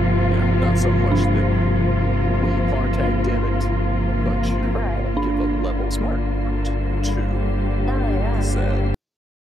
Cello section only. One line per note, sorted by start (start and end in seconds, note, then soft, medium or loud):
0.00 5.17 G2 medium
0.00 5.16 C3 medium
0.00 5.17 F3 medium
0.00 8.95 A#3 medium
0.00 8.95 F4 medium
5.18 8.95 D3 medium
6.29 8.95 G3 medium
7.19 8.95 G4 medium